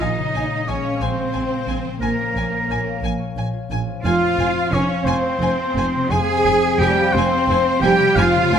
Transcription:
Already playing: A#3 A#4 A#5
0.00 A#1 A#2 D#4 D#5 G#5
0.18 C#3
0.34 A#1 F4 G#5
0.51 G#3
0.68 A#1 C#4 C#5 G#5
0.84 F5
1.01 A#1 C4 C5 G#5
1.33 A#1 G#5
1.51 F4
1.68 A#1 G#5
1.85 F3
2.01 A#1 A#2 A#3 A#4 G#5
2.18 C#4
2.35 A#1 F4 G#5
2.69 A#1 C#5 G#5
2.86 F5
3.02 A#1 G#5
3.19 C#5
3.36 A#1 G#5
3.53 F4
3.70 A#1 C#4 G#5
3.87 F3
4.04 F1 F2 F4 F5 G#5
4.38 F1 G#5
4.70 F1 C#4 C#5 G#5 C6
4.87 F5
5.05 F1 C4 C5 G#5
5.22 C5
5.40 F1 G#5
5.57 F4
5.75 F1 C4 G#5
5.95 C3
6.11 F1 F2 G#4 G#5
6.29 C4
6.46 F1 F4 G#5
6.79 F1 G3 G4 C5 G5 G#5
6.98 F5
7.13 F1 C4 C5
7.17 G#5
7.32 C5
7.48 F1 G#5
7.81 F1 G3 C4 G4 G5 G#5
7.99 C3
8.15 F1 F2 F4 F5 G#5
8.35 C#3
8.52 F1 F4 G#5

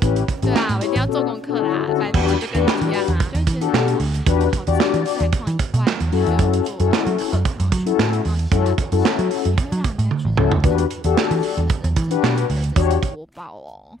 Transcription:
0.02 A1 C#4 E4 G4 B4, kick, closed hi-hat
0.16 closed hi-hat
0.28 kick, closed hi-hat
0.42 A1 C#4 E4 G4 A4, closed hi-hat
0.55 muted picked electric bass stroke, snare, clap
0.69 A2, closed hi-hat
0.81 C#4 E4 G4 C#5, closed hi-hat
0.96 A1, closed hi-hat
1.08 B2 C#4 D4 F#4 A4
1.48 B2 C#4 D4 F#4 A4
1.60 D3 C#4 E4 F#4 A4
1.87 D3 C#4 E4 F#4 A4
2.14 E2 D4 F#4 G4 B4, kick, crash
2.29 closed hi-hat
2.41 closed hi-hat
2.54 E2 D4 F#4 G4 B4, closed hi-hat
2.67 muted picked electric bass stroke, snare, clap
2.81 E3, closed hi-hat
2.94 open hi-hat
3.08 E2, closed hi-hat
3.20 kick, closed hi-hat
3.35 E2, closed hi-hat
3.47 E3, kick, closed hi-hat
3.61 D4 F#4 G4 A4, closed hi-hat
3.74 B2, snare, clap
3.88 closed hi-hat
4.00 D2, open hi-hat
4.14 closed hi-hat
4.26 E2 D4 F#4 G4 B4, kick, closed hi-hat
4.41 closed hi-hat
4.53 kick, closed hi-hat
4.67 E2 D4 F#4 G4 D5, closed hi-hat
4.80 muted picked electric bass stroke, snare, clap
4.94 E3, closed hi-hat
5.06 open hi-hat
5.20 E2, closed hi-hat
5.33 muted picked electric bass stroke, kick, closed hi-hat
5.47 E3, closed hi-hat
5.59 kick, closed hi-hat
5.74 B2, closed hi-hat
5.87 snare, clap
6.00 E2, closed hi-hat
6.12 F#2 C#4 E4 F#4 A4, open hi-hat
6.26 E2, closed hi-hat
6.39 F#2, kick, closed hi-hat
6.53 closed hi-hat
6.66 closed hi-hat
6.79 F#2 C#4 E4 F#4 A4, closed hi-hat
6.93 snare, clap
7.06 F#3, closed hi-hat
7.18 open hi-hat
7.33 F#2, closed hi-hat
7.45 kick, closed hi-hat
7.60 F#2, closed hi-hat
7.72 F#3, kick, closed hi-hat
7.86 C#4 E4 F#4 A4, closed hi-hat
7.99 A2, snare, clap
8.13 closed hi-hat
8.25 E2, open hi-hat
8.39 closed hi-hat
8.51 F#2 C#4 E4 F#4 A4, kick, closed hi-hat
8.66 closed hi-hat
8.78 kick, closed hi-hat
8.92 F#2 C#4 E4 F#4 A4, closed hi-hat
9.05 muted picked electric bass stroke, snare, clap
9.19 F#3, closed hi-hat
9.31 open hi-hat
9.45 F#2, closed hi-hat
9.58 muted picked electric bass stroke, kick, closed hi-hat
9.72 F#3, closed hi-hat
9.84 kick, closed hi-hat
9.98 A2, closed hi-hat
10.11 high tom
10.25 A1
10.37 C#2 C#4 E4 F#4 A4, mid tom
10.52 D2, floor tom
10.64 E2 D4 F#4 G4 B4, kick, closed hi-hat
10.78 closed hi-hat
10.91 closed hi-hat
11.04 E2 D4 F#4 G4 A4, closed hi-hat
11.17 muted picked electric bass stroke, snare, clap
11.31 E3, closed hi-hat
11.43 open hi-hat
11.57 E2, closed hi-hat
11.70 kick, closed hi-hat
11.84 E2, closed hi-hat
11.96 E3, kick, closed hi-hat
12.10 D4 F#4 G4 B4, closed hi-hat
12.23 B2, snare, clap
12.38 closed hi-hat
12.50 D2, open hi-hat
12.64 closed hi-hat
12.76 E2 D4 F#4 G4 C#5, kick, closed hi-hat
12.91 closed hi-hat
13.03 kick, closed hi-hat

